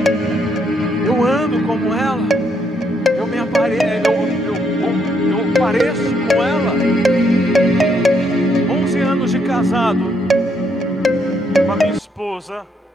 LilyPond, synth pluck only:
\new Staff \with { instrumentName = "Synth pluck" } { \time 4/4 \key ges \lydian \tempo 4 = 120 des''2. r4 | r8 des''4. c''4 des''8 ees''8 | des''2. c''8 bes'8 | r8 des''4. c''4 des''8 ees''8 |
des''2. r4 | r8 des''4. c''4 des''8 ees''8 | }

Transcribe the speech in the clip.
Eu ando como ela. Eu me apare... eu, eu, eu, eu pareço com ela. 11 anos de casado com a minha esposa,